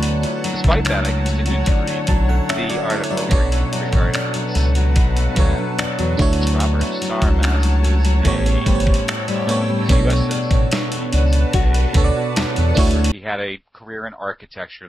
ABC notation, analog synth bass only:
X:1
M:4/4
L:1/16
Q:1/4=73
K:Bm
V:1 name="Analog synth bass" clef=bass
D,,2 z C,,4- C,, z2 B,,,2 z4 | B,,,2 z A,,, z2 C,,2 B,,,2 D,, z E,, E,, D,,2- | D,,2 z C,,4- C,, A,,,2 G,,,2 z4 | B,,,2 z A,,, z2 C,,2 B,,,2 D,, z E,, E,, D,,2 |]